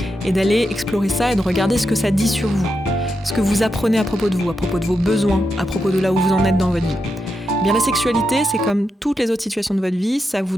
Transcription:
0.00 1.03 A#1 loud
0.00 0.42 F3 medium
0.00 0.43 A#3 medium
0.00 0.42 D4 medium
0.00 0.43 G4 medium
0.20 high conga medium
0.20 short guiro medium
0.20 maracas medium
0.42 1.08 D3 medium
0.42 1.09 A3 medium
0.42 1.09 D4 medium
0.42 1.08 F4 medium
0.42 high conga soft
0.42 long guiro medium
0.42 maracas medium
0.65 high conga soft
0.65 maracas soft
0.87 high conga loud
0.87 short guiro medium
0.87 claves medium
0.87 maracas soft
1.09 1.50 A1 loud
1.09 1.31 A3 medium
1.09 1.31 D4 medium
1.09 1.30 F4 medium
1.09 high conga soft
1.09 short guiro medium
1.09 maracas medium
1.31 muted nylon-string guitar stroke medium
1.31 high conga soft
1.31 long guiro medium
1.31 claves medium
1.31 maracas loud
1.53 1.74 C#2 medium
1.53 1.75 G3 medium
1.53 1.75 C#4 medium
1.53 1.75 E4 medium
1.53 high conga soft
1.53 maracas soft
1.75 2.80 D2 loud
1.75 2.19 E3 medium
1.75 2.19 G3 medium
1.75 2.20 C#4 medium
1.75 2.20 E4 medium
1.75 high conga medium
1.75 short guiro medium
1.75 maracas soft
1.97 short guiro medium
1.97 maracas medium
2.20 2.85 D3 medium
2.20 2.85 A3 medium
2.20 2.85 C4 medium
2.20 2.85 F4 medium
2.20 high conga soft
2.20 long guiro medium
2.20 claves medium
2.20 maracas medium
2.42 high conga soft
2.42 maracas soft
2.64 2.86 G5 medium
2.64 high conga loud
2.64 short guiro medium
2.64 maracas soft
2.85 3.48 G1 medium
2.85 3.08 A3 medium
2.85 3.07 C4 medium
2.85 3.07 F4 medium
2.85 3.08 F5 medium
2.85 high conga loud
2.85 low conga medium
2.85 short guiro medium
2.85 claves medium
2.85 maracas medium
3.07 muted nylon-string guitar stroke medium
3.07 high conga soft
3.07 long guiro medium
3.07 maracas loud
3.30 3.51 F3 medium
3.30 3.52 A#3 medium
3.30 3.51 D4 medium
3.30 3.51 G4 medium
3.30 high conga soft
3.30 maracas soft
3.51 4.56 A#1 medium
3.51 3.95 F3 medium
3.51 3.96 A#3 medium
3.51 3.95 D4 medium
3.51 3.96 G4 medium
3.51 high conga medium
3.51 short guiro medium
3.51 claves medium
3.51 maracas soft
3.73 high conga medium
3.73 short guiro medium
3.73 maracas medium
3.95 4.61 D3 medium
3.95 4.61 A3 medium
3.95 4.62 D4 medium
3.95 4.61 F4 medium
3.95 high conga soft
3.95 long guiro medium
3.95 maracas loud
4.18 high conga soft
4.18 maracas soft
4.39 high conga medium
4.39 short guiro medium
4.39 claves medium
4.39 maracas soft
4.62 5.03 A1 medium
4.62 4.84 A3 medium
4.62 4.84 D4 medium
4.62 4.83 F4 medium
4.62 high conga soft
4.62 short guiro medium
4.62 maracas medium
4.84 muted nylon-string guitar stroke medium
4.84 high conga soft
4.84 long guiro medium
4.84 claves medium
4.84 maracas loud
5.06 5.27 C#2 medium
5.06 5.28 G3 medium
5.06 5.28 C#4 medium
5.06 5.27 E4 medium
5.06 high conga soft
5.06 maracas soft
5.28 6.32 D2 medium
5.28 5.71 E3 medium
5.28 5.72 G3 medium
5.28 5.72 C#4 medium
5.28 5.72 E4 medium
5.28 high conga medium
5.28 short guiro medium
5.28 maracas soft
5.51 high conga medium
5.51 short guiro medium
5.51 maracas medium
5.72 6.38 D3 medium
5.72 6.38 A3 medium
5.72 6.37 C4 medium
5.72 6.36 F4 medium
5.72 high conga soft
5.72 long guiro medium
5.72 claves medium
5.72 maracas medium
5.94 high conga soft
5.94 maracas soft
6.16 6.38 A5 loud
6.16 high conga medium
6.16 short guiro medium
6.16 maracas soft
6.38 7.00 G1 medium
6.38 6.60 A3 medium
6.38 6.60 C4 medium
6.38 6.59 F4 medium
6.38 6.51 F5 medium
6.38 high conga medium
6.38 low conga medium
6.38 short guiro medium
6.38 claves medium
6.38 maracas medium
6.60 muted nylon-string guitar stroke medium
6.60 high conga soft
6.60 long guiro medium
6.60 maracas loud
6.82 7.03 F3 medium
6.82 7.03 A#3 medium
6.82 7.04 D4 medium
6.82 7.03 G4 medium
6.82 high conga soft
6.82 maracas soft
7.04 8.08 A#1 loud
7.04 7.47 F3 medium
7.04 7.48 A#3 medium
7.04 7.48 D4 medium
7.04 7.48 G4 medium
7.04 high conga medium
7.04 short guiro medium
7.04 claves medium
7.04 maracas soft
7.27 high conga medium
7.27 short guiro medium
7.27 maracas medium
7.48 8.13 D3 medium
7.48 8.14 A3 medium
7.48 8.14 D4 medium
7.48 8.13 F4 medium
7.48 7.70 A5 medium
7.48 high conga soft
7.48 long guiro medium
7.48 maracas medium
7.70 7.92 C6 loud
7.70 high conga soft
7.70 maracas soft
7.92 8.14 D6 loud
7.92 high conga loud
7.92 short guiro medium
7.92 claves medium
7.92 maracas soft
8.14 8.70 A1 medium
8.14 8.37 A3 medium
8.14 8.36 D4 medium
8.14 8.36 F4 medium
8.14 8.36 A#5 loud
8.14 high conga soft
8.14 short guiro medium
8.14 maracas medium
8.36 8.58 A5 medium
8.36 muted nylon-string guitar stroke medium
8.36 high conga soft
8.36 long guiro medium
8.36 claves medium
8.36 maracas medium
8.59 8.70 G3 medium
8.59 8.70 C#4 medium
8.59 8.70 E4 medium
8.59 8.70 C#5 medium
8.59 high conga soft
8.59 maracas soft

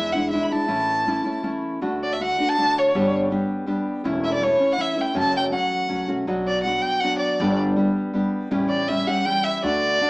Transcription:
0.00 0.43 E2 medium
0.00 0.13 E3 soft
0.00 0.14 G#3 soft
0.00 0.14 D4 medium
0.00 0.13 E4 soft
0.00 0.14 E5 medium
0.12 0.31 E3 soft
0.12 0.32 G#3 soft
0.12 0.32 D4 soft
0.12 0.32 E4 soft
0.12 0.30 F#5 medium
0.30 0.51 E3 soft
0.30 0.51 G#3 medium
0.30 0.50 D4 medium
0.30 0.50 E4 medium
0.30 0.45 E5 medium
0.43 0.53 B5 medium
0.51 0.67 E3 soft
0.51 0.68 G#3 soft
0.51 0.68 D4 soft
0.51 0.67 E4 soft
0.51 1.44 A5 medium
0.68 1.17 A1 medium
0.68 1.05 A2 medium
0.68 1.05 E3 medium
0.68 1.06 A3 medium
0.68 1.06 C#4 medium
0.68 1.06 E4 medium
1.06 1.25 E3 soft
1.06 1.25 A3 soft
1.06 1.24 C#4 medium
1.06 1.23 E4 medium
1.24 1.42 A3 soft
1.24 1.43 C#4 soft
1.24 1.43 E4 soft
1.43 1.81 E3 soft
1.43 1.81 A3 medium
1.43 1.82 C#4 medium
1.43 1.82 E4 medium
1.81 2.31 D2 medium
1.81 2.19 D3 medium
1.81 2.19 A3 medium
1.81 2.19 D4 medium
1.81 2.20 F#4 medium
2.03 2.14 D5 medium
2.13 2.23 E5 medium
2.20 2.39 D3 soft
2.20 2.39 A3 soft
2.20 2.38 D4 soft
2.20 2.37 F#4 medium
2.20 2.51 F#5 medium
2.38 2.57 A3 soft
2.38 2.57 D4 soft
2.38 2.57 F#4 soft
2.49 2.80 A5 loud
2.58 2.94 D3 soft
2.58 2.95 A3 soft
2.58 2.94 D4 medium
2.58 2.96 F#4 medium
2.78 3.15 C#5 medium
2.94 3.43 G1 loud
2.94 3.31 G2 medium
2.94 3.32 D3 medium
2.94 3.29 G3 medium
2.94 3.29 B3 medium
2.94 3.30 D4 medium
2.94 3.31 G4 medium
3.30 3.65 G3 soft
3.30 3.66 B3 medium
3.30 3.66 D4 medium
3.30 3.67 G4 medium
3.66 4.04 G3 medium
3.66 4.05 B3 medium
3.66 4.05 D4 medium
3.66 4.05 G4 medium
4.04 4.53 E1 loud
4.04 4.40 E3 medium
4.04 4.40 A3 medium
4.04 4.40 C#4 medium
4.04 4.41 E4 medium
4.24 4.32 E5 medium
4.34 4.45 D5 medium
4.41 4.60 E3 medium
4.41 4.60 A3 medium
4.41 4.59 C#4 medium
4.41 4.58 E4 soft
4.41 4.74 C#5 medium
4.59 4.77 A3 soft
4.59 4.77 C#4 soft
4.59 4.78 E4 soft
4.72 4.82 F#5 loud
4.77 4.97 E3 medium
4.77 4.96 A3 soft
4.77 4.96 C#4 medium
4.77 4.95 E4 medium
4.77 5.02 E5 medium
4.96 5.14 A3 soft
4.96 5.14 C#4 soft
4.96 5.15 E4 soft
5.01 5.17 G5 medium
5.14 5.53 F#1 loud
5.14 5.52 F#2 medium
5.14 5.52 C#3 medium
5.14 5.50 F#3 medium
5.14 5.51 A3 medium
5.14 5.51 C#4 medium
5.14 5.51 F#4 medium
5.19 5.35 A5 loud
5.37 5.45 G5 medium
5.51 5.88 F#3 soft
5.51 5.88 A3 soft
5.51 5.88 C#4 medium
5.51 5.89 F#4 soft
5.51 6.06 F#5 medium
5.73 5.89 E2 medium
5.89 6.08 C#2 medium
5.89 6.08 F#3 medium
5.89 6.08 A3 medium
5.89 6.07 C#4 medium
5.89 6.07 F#4 soft
6.08 6.26 B1 medium
6.08 6.27 F#3 soft
6.08 6.27 A3 soft
6.08 6.28 C#4 soft
6.08 6.27 F#4 medium
6.27 6.76 B1 medium
6.27 6.65 B2 medium
6.27 6.64 F#3 medium
6.27 6.65 B3 medium
6.27 6.65 D4 medium
6.27 6.65 F#4 medium
6.47 6.63 D5 medium
6.63 7.02 F#3 soft
6.63 7.02 B3 soft
6.63 7.03 D4 soft
6.63 7.03 F#4 medium
6.63 6.83 F#5 medium
6.81 7.01 G5 medium
7.00 7.40 F#3 medium
7.00 7.40 B3 medium
7.00 7.40 D4 medium
7.00 7.18 F#5 medium
7.04 7.41 F#4 medium
7.18 7.55 D5 medium
7.40 7.88 G1 loud
7.40 7.77 G2 medium
7.40 7.78 D3 medium
7.40 7.75 G3 medium
7.40 7.76 B3 medium
7.40 7.77 D4 medium
7.40 7.77 G4 medium
7.76 8.12 G3 medium
7.76 8.13 B3 medium
7.76 8.13 D4 medium
7.76 8.14 G4 medium
8.13 8.50 G3 medium
8.13 8.51 B3 medium
8.13 8.51 D4 medium
8.13 8.51 G4 medium
8.51 9.00 A1 loud
8.51 8.88 A2 medium
8.51 8.87 E3 medium
8.51 8.88 G3 medium
8.51 8.89 C#4 medium
8.51 8.89 G4 medium
8.69 8.90 D5 medium
8.89 9.08 E3 soft
8.89 9.08 G3 soft
8.89 9.07 C#4 medium
8.89 9.06 G4 soft
8.89 9.09 E5 medium
9.07 9.25 G3 soft
9.07 9.26 C#4 soft
9.07 9.26 G4 soft
9.07 9.27 F#5 medium
9.25 9.62 E3 soft
9.25 9.63 G3 medium
9.25 9.63 C#4 medium
9.25 9.63 G4 medium
9.25 9.45 G5 medium
9.44 9.62 E5 medium
9.63 10.09 D2 loud
9.63 9.99 D3 medium
9.63 10.00 A3 medium
9.63 10.01 D4 medium
9.63 10.01 F#4 medium
9.63 10.09 D5 medium
10.01 10.09 D3 medium
10.01 10.09 A3 medium
10.01 10.09 D4 soft
10.01 10.09 F#4 medium

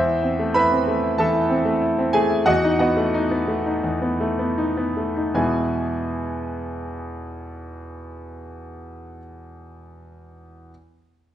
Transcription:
0.00 1.14 E2 medium
0.00 0.51 C5 medium
0.00 0.54 E5 medium
0.07 0.33 E4 soft
0.23 0.49 C4 soft
0.39 0.65 A3 soft
0.54 0.81 E4 soft
0.54 1.14 B4 medium
0.54 1.14 E5 medium
0.54 1.18 B5 medium
0.72 0.97 C4 soft
0.88 1.12 A3 soft
1.03 1.28 E4 soft
1.18 1.44 E3 soft
1.18 2.10 A4 medium
1.18 2.10 E5 soft
1.18 2.13 A5 medium
1.34 1.59 E4 soft
1.50 1.75 C4 soft
1.65 1.91 A3 soft
1.82 2.07 E4 medium
1.98 2.24 C4 soft
2.13 2.40 A3 medium
2.13 2.44 G#4 medium
2.13 2.46 G#5 medium
2.30 2.46 E4 soft
2.46 3.80 E2 medium
2.46 2.77 F#4 medium
2.46 2.77 D#5 medium
2.46 2.78 F#5 medium
2.64 2.90 D#4 medium
2.79 3.07 B3 soft
2.79 4.93 F#4 soft
2.79 4.93 D#5 soft
2.79 4.97 F#5 medium
2.97 3.24 A3 soft
3.14 3.42 D#4 medium
3.31 3.59 B3 soft
3.48 3.76 A3 soft
3.66 3.95 D#4 soft
3.84 5.32 E2 soft
4.02 4.31 B3 soft
4.20 4.50 A3 soft
4.39 4.70 B3 soft
4.58 4.89 D#4 soft
4.77 5.09 B3 soft
4.97 5.28 A3 soft
5.17 5.36 D#4 soft
5.34 9.17 E2 soft
5.34 9.17 B2 soft
5.34 9.18 G#3 soft
5.34 9.18 B3 soft
5.34 9.18 E4 soft
5.34 9.18 G#4 soft
5.34 9.18 G#5 soft

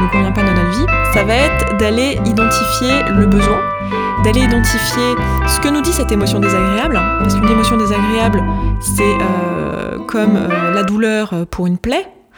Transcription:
0.00 0.12 G4 medium
0.00 0.12 B4 medium
0.12 0.48 G1 medium
0.12 0.29 G3 medium
0.12 0.29 B3 medium
0.12 0.29 E4 medium
0.12 0.22 G4 medium
0.12 0.30 G4 medium
0.12 0.19 C5 medium
0.38 0.56 B3 soft
0.38 0.55 E4 soft
0.38 0.54 G4 soft
0.38 0.87 B4 medium
0.38 0.85 D5 medium
0.51 0.62 G1 medium
0.76 1.10 G1 medium
0.88 1.06 E4 soft
0.88 1.12 E5 medium
0.88 muted nylon-string guitar stroke soft
0.92 1.06 B3 soft
0.92 1.14 C5 medium
1.13 1.49 C2 medium
1.13 1.30 G3 medium
1.13 1.31 E4 medium
1.13 1.31 G4 medium
1.13 1.23 C5 medium
1.13 1.20 F#5 medium
1.13 muted nylon-string guitar stroke medium
1.39 1.56 E4 soft
1.39 1.56 G4 soft
1.39 2.38 C5 medium
1.39 2.37 E5 medium
1.43 1.57 B3 soft
1.52 1.63 C2 medium
1.78 2.12 E2 medium
1.90 2.07 B3 soft
1.90 2.06 E4 soft
1.90 2.06 G4 soft
2.13 2.37 A1 medium
2.13 2.31 G3 medium
2.13 2.31 C4 medium
2.13 2.32 G4 medium
2.13 muted nylon-string guitar stroke medium
2.38 2.62 B1 medium
2.38 2.57 G4 soft
2.38 2.88 C5 medium
2.38 2.88 E5 medium
2.42 2.58 C4 soft
2.42 2.57 E4 soft
2.64 2.88 A1 medium
2.89 3.13 G1 medium
2.89 3.08 E4 soft
2.89 3.07 G4 soft
2.89 3.38 B4 medium
2.89 3.39 E5 medium
2.95 3.09 C4 soft
3.14 3.51 G1 loud
3.14 3.32 G3 medium
3.14 3.32 B3 medium
3.14 3.32 D4 medium
3.14 3.32 A4 medium
3.39 3.58 A4 soft
3.39 3.89 B4 medium
3.39 3.87 D5 medium
3.44 3.59 B3 soft
3.44 3.59 D4 soft
3.54 3.65 G1 medium
3.80 4.14 G1 medium
3.91 4.09 D4 soft
3.91 4.40 G4 medium
3.91 4.08 A4 soft
3.91 4.41 B4 medium
3.96 4.10 B3 soft
4.17 4.53 G1 medium
4.17 4.33 G3 medium
4.17 4.34 E4 medium
4.17 muted nylon-string guitar stroke medium
4.41 4.59 E4 soft
4.41 4.67 F#4 medium
4.41 4.64 A4 medium
4.46 4.60 B3 soft
4.55 4.67 G1 medium
4.65 4.90 A4 medium
4.70 4.92 E4 medium
4.80 5.15 B1 medium
4.91 5.09 E4 soft
4.91 5.17 G4 medium
4.91 5.16 B4 medium
4.96 5.11 B3 soft
5.17 5.54 C2 medium
5.17 5.34 G3 medium
5.17 5.35 B3 medium
5.17 5.35 E4 medium
5.17 5.40 G4 medium
5.17 5.41 B4 medium
5.42 6.41 E4 medium
5.42 5.60 E4 soft
5.42 6.40 G4 medium
5.48 5.62 B3 soft
5.58 5.68 C2 medium
5.83 6.17 C2 medium
5.94 6.11 B3 soft
5.94 6.10 E4 soft
6.19 6.56 A1 medium
6.19 6.36 G3 medium
6.19 6.36 C4 medium
6.19 6.37 E4 medium
6.43 6.62 C4 soft
6.43 6.61 E4 soft
6.43 6.92 C5 medium
6.43 6.91 E5 medium
6.58 6.69 A1 medium
6.83 7.17 A1 medium
6.94 7.13 C4 soft
6.94 7.11 E4 soft
6.94 7.44 B4 medium
6.94 7.42 E5 medium
7.19 7.56 G1 loud
7.19 7.36 G3 medium
7.19 7.36 B3 medium
7.19 7.37 D4 medium
7.19 7.37 A4 medium
7.43 7.62 A4 soft
7.43 7.93 B4 medium
7.43 7.95 D5 medium
7.48 7.63 B3 soft
7.48 7.63 D4 soft
7.60 7.71 G1 medium
7.85 8.19 G1 medium
7.95 8.14 D4 soft
7.95 8.95 G4 medium
7.95 8.98 B4 medium
8.00 8.15 B3 soft
8.22 8.57 G1 medium
8.22 8.38 G3 medium
8.22 8.39 B3 medium
8.22 8.39 E4 medium
8.48 8.65 B3 soft
8.48 8.64 E4 soft
8.61 8.72 G1 medium
8.87 9.20 G1 medium
8.98 9.15 B3 soft
8.98 9.14 E4 soft
8.98 10.47 G4 medium
8.98 10.46 C5 medium
9.23 9.39 G3 medium
9.23 9.40 B3 medium
9.23 9.40 E4 medium
9.49 9.66 B3 soft
9.49 9.65 E4 soft
9.98 10.16 B3 soft
9.98 10.15 E4 medium
10.23 10.40 G3 medium
10.23 10.41 C4 medium
10.23 10.41 E4 medium
10.48 10.66 C4 soft
10.48 10.89 C5 medium
10.48 10.89 E5 medium
10.48 muted nylon-string guitar stroke soft

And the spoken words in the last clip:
nous convient pas dans notre vie, ça va être d'aller identifier le besoin, d'aller identifier ce que nous dit cette émotion désagréable, parce qu'une émotion désagréable, c'est euh, comme euh, la douleur pour une plaie,